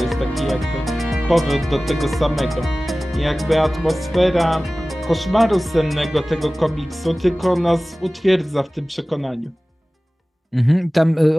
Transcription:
Already playing: A#1 D#3 A#3 D4 D#4 F4
0.11 D#3 C4 C5, kick, cross-stick, shaker
0.24 F4
0.36 D#4, shaker
0.49 D#4, mid tom, shaker
0.61 D#3 D#4 G4, kick, shaker
0.74 C5
0.87 A#3 F4, shaker
0.99 G4, shaker
1.12 D#3 D#4, kick, mid tom, shaker
1.25 G4
1.37 D#4 G4 C5, shaker
1.50 F4, shaker
1.62 D#3 F4, kick, shaker
1.75 D#4, mid tom
1.87 D#3 G4, shaker
2.00 C5, shaker
2.13 D#3 F4, kick, cross-stick, shaker
2.38 D#4, mid tom, shaker
2.51 G4, shaker
2.63 C2 C3 D#3 G#3 D#4 F4, kick, shaker
2.88 C4 D#4 F4, mid tom, shaker
3.01 G4, shaker
3.14 D#3 C5, kick, shaker
3.27 F4
3.38 G#3 D#4, shaker
3.52 D#4, mid tom, shaker
3.63 D#3 F4 G4, kick, shaker
3.77 C5
3.89 C4 D4 F4, shaker
4.02 shaker
4.14 D#3 C4 D#4, kick, cross-stick, mid tom, shaker
4.27 G4
4.40 D#4 C5, shaker
4.52 F4, shaker
4.65 D#3 F4, kick, shaker
4.77 D#4, mid tom
4.90 C4 D#4 G4, shaker
5.03 C5, shaker
5.15 D#3 F4, kick, shaker
5.40 D#4 F4, mid tom, shaker
5.53 G4, shaker
5.66 D#3 D#4 C5, kick, shaker
5.78 F4
5.91 D#3 G4, shaker
6.03 D#4, mid tom, shaker
6.15 D#3 G4 G#4, kick, cross-stick, shaker
6.28 C5
6.41 A#3 D#4 F4, shaker
6.54 shaker
6.66 D#2 D#3 A#3 C4 D#4 F4, kick, mid tom, shaker
6.79 G4
6.91 A#3 C5, shaker
7.04 F4, shaker
7.17 D#3, kick, shaker
7.29 D#4, mid tom
7.42 F3 G4, shaker
7.55 C5, shaker
7.67 D#3 D#4 F4, kick, shaker
7.92 A#3 D#4 F4, mid tom, shaker
8.05 G4, shaker
8.17 D#3 C5, kick, cross-stick, shaker
8.30 F4
8.43 D#4, shaker
8.55 D#4, mid tom, shaker
8.68 C2 C3 F3 G3 D#4 G4, kick, shaker
8.80 C5
8.93 C4 F4, shaker
9.06 shaker
9.18 F3 D#4, kick, mid tom, shaker
9.31 G4
9.43 C4 F4 C5, shaker
9.56 F4, shaker
9.69 F3, kick, shaker
9.82 D#4, mid tom
9.94 G4, shaker
10.07 C5, shaker
10.19 F3 F4, kick, cross-stick, shaker
10.45 G3 D#4, mid tom, shaker
10.57 G4, shaker

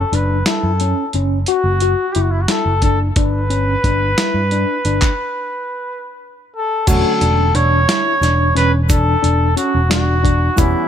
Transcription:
Already playing: A4
0.12 F#1 D4 B4, closed hi-hat
0.46 E4 A4, snare, closed hi-hat
0.64 F#2
0.80 C#4, closed hi-hat
1.13 F#1 C#4, closed hi-hat
1.46 F#4, closed hi-hat
1.51 F#4
1.64 F#1
1.80 F#4, closed hi-hat
2.12 F#1 E4 G4, closed hi-hat
2.21 F#4
2.31 E4
2.41 F#4
2.48 E4 A4, snare, closed hi-hat
2.66 F#1
2.82 D4 A4, kick, closed hi-hat
3.16 G1 D4 B4, kick, closed hi-hat
3.50 C#4, closed hi-hat
3.84 G1 D4, kick, closed hi-hat
4.18 E4, snare, closed hi-hat
4.34 G2
4.51 D4, closed hi-hat
4.85 G1 D4, closed hi-hat
5.02 kick, clap
6.56 A4
6.87 E1 D3 F#3 A3 C#4 F#4 A4, kick, closed hi-hat, crash, shaker
7.21 E1 D4, closed hi-hat
7.54 E1 D4 C#5, closed hi-hat
7.89 E4, snare, closed hi-hat, shaker
8.21 E1 D4, snare, closed hi-hat, shaker
8.55 E1 C#4 B4, snare, closed hi-hat
8.89 D4 A4, kick, closed hi-hat, shaker
9.23 E1 D4, closed hi-hat
9.57 C#4 F#4, closed hi-hat, shaker
9.75 E1
9.90 D4 F#4, snare, closed hi-hat
10.24 D4, kick, closed hi-hat
10.56 E1 E3 G3 B3 C#4 E4, kick, closed hi-hat, shaker

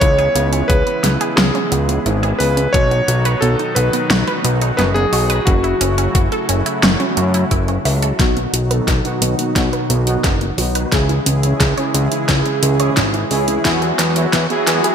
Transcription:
Already playing: C#3 E3 G#3 B3 E4
0.00 C#2 E4 C#5, kick, closed hi-hat
0.18 G#4, closed hi-hat
0.35 C#2 B3, closed hi-hat
0.53 C#4, closed hi-hat
0.68 C#2 B3 B4, kick, closed hi-hat
0.87 B3, closed hi-hat
1.04 C#2 E4, snare, closed hi-hat
1.21 G#4, closed hi-hat
1.36 C#2 B3 G#4, snare, closed hi-hat
1.55 C#4, closed hi-hat
1.72 C#2 B3, closed hi-hat
1.89 B3, closed hi-hat
2.06 G#1 E4, closed hi-hat
2.23 G#4, closed hi-hat
2.39 C#2 B3 B4, open hi-hat
2.57 C#4, closed hi-hat
2.73 B1 B2 D#3 F#3 B3 D#4 F#4 C#5, kick, closed hi-hat
2.91 B3, closed hi-hat
3.08 B1 F#4, closed hi-hat
3.25 B4, closed hi-hat
3.41 B1 B3 A4, closed hi-hat
3.59 D#4, closed hi-hat
3.75 B1 B3 B4, closed hi-hat
3.93 B3, closed hi-hat
4.10 B1 F#4, snare, closed hi-hat
4.27 B4, closed hi-hat
4.45 B1 B3, closed hi-hat
4.62 D#4, closed hi-hat
4.77 F#1 B3 B4, snare, closed hi-hat
4.94 B3 G#4, closed hi-hat
5.13 B1 F#4, open hi-hat
5.30 B4, closed hi-hat
5.45 F#1 C#3 A3 C#4 E4 F#4, kick, closed hi-hat
5.64 E4, closed hi-hat
5.81 F#1 C#4, closed hi-hat
5.98 C#4, closed hi-hat
6.15 F#1 F#4, kick, closed hi-hat
6.32 A4, closed hi-hat
6.49 F#1 C#4, closed hi-hat
6.66 E4, closed hi-hat
6.83 F#1 C#4, snare, closed hi-hat
7.00 C#4, closed hi-hat
7.17 F#2 F#4, closed hi-hat
7.34 E4, closed hi-hat
7.51 F#1 E4, kick, closed hi-hat
7.68 C#4, closed hi-hat
7.85 C#2 E5, open hi-hat
8.02 A4, closed hi-hat
8.19 B1 B2 D#3 F#3 B3 D#4 F#4, kick, snare, closed hi-hat
8.37 B3, closed hi-hat
8.53 B1 F#4, closed hi-hat
8.71 B2 B3 D#4 A4 B4, closed hi-hat
8.88 B1 B3, kick, snare, closed hi-hat
9.05 B2 B3 D#4 F#4, closed hi-hat
9.22 B1 B3, closed hi-hat
9.39 B3, closed hi-hat
9.56 B1 B2 B3 D#4 F#4, kick, snare, closed hi-hat
9.73 B4, closed hi-hat
9.90 B1 B3, closed hi-hat
10.07 B2 B3 D#4 F#4, closed hi-hat
10.24 F#1 B3, kick, snare, closed hi-hat
10.41 B3, closed hi-hat
10.58 B1 B3 D#4 F#4, open hi-hat
10.75 B4, closed hi-hat
10.92 C#2 C#3 E3 G#3 C#4 E4 G#4, kick, snare, closed hi-hat
11.09 E4, closed hi-hat
11.26 C#2 C#4, closed hi-hat
11.43 C#3 C#4 E4 C#5, closed hi-hat
11.60 C#2 G#4, kick, snare, closed hi-hat
11.78 C#3 C#4 E4 G#4 C#5, closed hi-hat
11.94 C#2 C#4, closed hi-hat
12.12 E4, closed hi-hat
12.29 C#2 C#3 C#4 E4 G#4, kick, snare, closed hi-hat
12.46 C#4, closed hi-hat
12.63 C#2 G#4, closed hi-hat
12.80 C#3 C#4 E4 G#4 C#5, closed hi-hat
12.97 G#1 C#4, kick, snare, closed hi-hat
13.14 E4, closed hi-hat
13.31 C#2 C#4 E4 G#4, open hi-hat
13.48 C#4, closed hi-hat
13.65 E2 E3 F#3 G#3 B3 E4 F#4 G#4, kick, snare, closed hi-hat
13.82 G#4, closed hi-hat
13.99 E2 B3, snare, closed hi-hat
14.16 E3 E4 F#4 C#5, closed hi-hat
14.33 E2 B3, kick, snare, closed hi-hat
14.50 E3 B3 E4 F#4 G#4, closed hi-hat
14.67 E2 F#4, snare, closed hi-hat
14.84 G#4, closed hi-hat

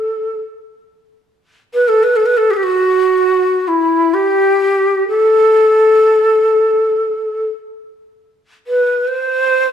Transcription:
Already playing: A4
1.73 B4
1.88 A4
2.03 B4
2.15 A4
2.25 B4
2.37 A4
2.50 G4 A4
2.56 G4
2.63 F#4
3.67 E4
4.13 G4
5.08 A4
8.66 B4
9.07 C5

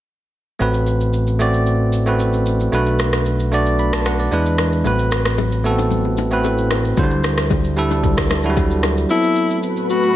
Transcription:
0.59 A1 A3 C4 F#4 B4, shaker
0.74 shaker
0.87 shaker
1.01 shaker
1.13 shaker
1.27 shaker
1.39 A3 C4 F#4 D5, shaker
1.54 shaker
1.67 shaker
1.93 shaker
2.06 A3 C4 F#4 B4, shaker
2.20 shaker
2.33 shaker
2.46 shaker
2.60 shaker
2.72 B1 A3 D4 F#4 B4, shaker
2.86 shaker
2.99 cross-stick, shaker
3.13 cross-stick, shaker
3.26 shaker
3.40 shaker
3.52 A3 D4 F#4 D5, shaker
3.66 shaker
3.79 B5, shaker
3.93 A5, cross-stick
4.05 F#5, cross-stick, shaker
4.19 D5, shaker
4.31 E2 G#3 D4 E4 B4, shaker
4.46 shaker
4.58 cross-stick, shaker
4.73 shaker
4.84 A1 A3 B3 F#4 B4, low conga, shaker
4.92 C4
4.99 shaker
5.12 cross-stick, shaker
5.25 cross-stick, shaker
5.38 high bongo, low conga, shaker
5.52 shaker
5.64 A3 B3 F#4 A4, shaker
5.71 C4
5.79 low bongo, shaker
5.91 low conga, shaker
6.05 high bongo
6.17 low bongo, shaker
6.31 A3 C4 F#4 B4, shaker
6.44 high bongo, shaker
6.58 shaker
6.71 cross-stick, low bongo, shaker
6.85 shaker
6.97 D2 F#3 D4 E4 C5, kick, low conga, shaker
7.03 G3
7.11 shaker
7.24 cross-stick, low bongo, shaker
7.38 cross-stick, shaker
7.50 kick, high bongo, low conga, shaker
7.64 shaker
7.76 G3 D4 E4 A4, shaker
7.91 low bongo, shaker
8.03 kick, low conga, shaker
8.17 kick, cross-stick, high bongo, shaker
8.30 cross-stick, low bongo, shaker
8.43 F#3 D4 E4 F#4, shaker
8.50 G3
8.57 kick, high bongo, shaker
8.71 shaker
8.83 cross-stick, low bongo, shaker
8.97 shaker
9.09 F#3 A3 B3 C4 E4 F#4 A4 B4 B5, shaker
9.23 shaker
9.36 shaker
9.50 shaker
9.63 shaker
9.77 shaker
9.90 F#4, shaker
10.03 shaker

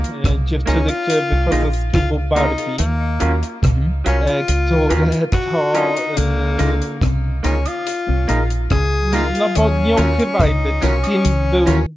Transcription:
Already playing: A#3
0.04 closed hi-hat
0.24 C2, kick, cross-stick, closed hi-hat
0.66 C#2 A#3 C#4 D#4 F4 G#4 A#4, closed hi-hat
0.89 F4, closed hi-hat
1.10 closed hi-hat
1.32 C2
1.51 A#1 A#3 D#4 F4 G#4 A#4, closed hi-hat
1.73 closed hi-hat
1.94 C#2 F4, kick, cross-stick, closed hi-hat
2.35 A#3 D#4 F4 G#4 A#4, closed hi-hat
2.58 G#4 A#4, closed hi-hat
2.78 D#2 A#3, closed hi-hat
3.20 D#2 F#3 C#4 F4 F#4 A#4, closed hi-hat
3.43 closed hi-hat
3.63 C#2, kick, cross-stick, closed hi-hat
4.05 C2 F#3 C#4 F4 F#4 A#4, closed hi-hat
4.27 F4, closed hi-hat
4.48 C#2, closed hi-hat
4.89 D#2 F#3 C#4 F4 F#4 A#4, closed hi-hat
5.12 closed hi-hat
5.32 F#4, kick, cross-stick, closed hi-hat
5.74 F#3 C#4 D#4 F4 F#4 A#4, closed hi-hat
5.97 F#4 A#4, closed hi-hat
6.17 C#2 C#3 A#3, closed hi-hat
6.58 C#2 C#3 A#3 D#4 F4 G#4 A#4, closed hi-hat, tambourine
6.82 closed hi-hat
7.01 C2 C3, kick, cross-stick, closed hi-hat
7.43 C#2 C#3 A#3 C#4 D#4 F4 G#4 A#4, closed hi-hat, tambourine
7.65 F4, closed hi-hat, high woodblock
7.87 closed hi-hat
8.08 C2 C3
8.28 A#1 A#2 A#3 D#4 F4 G#4 A#4, closed hi-hat, tambourine
8.50 closed hi-hat
8.70 C#2 C#3 G#4, kick, cross-stick, closed hi-hat
9.12 A#3 D#4 F4 G#4 A#4, closed hi-hat, tambourine
9.35 G#4 A#4, closed hi-hat
9.55 D#2 D#3 C#4, closed hi-hat
9.97 D#2 D#3 F#3 C#4 F4 F#4 A#4, closed hi-hat, tambourine
10.20 closed hi-hat
10.40 C#2 C#3 D#4, kick, cross-stick, closed hi-hat
10.81 C2 C3 F#3 C#4 F4 F#4 A#4, closed hi-hat, tambourine
11.03 closed hi-hat, high woodblock
11.24 C#2 C#3, closed hi-hat
11.66 D#2 D#3 F#3 C#4 F4 F#4 A#4, closed hi-hat, tambourine

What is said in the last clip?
e, dziewczyny, które wychodzą z filmu Barbie, mhm. E, które to no bo nie ukrywajmy, ten film był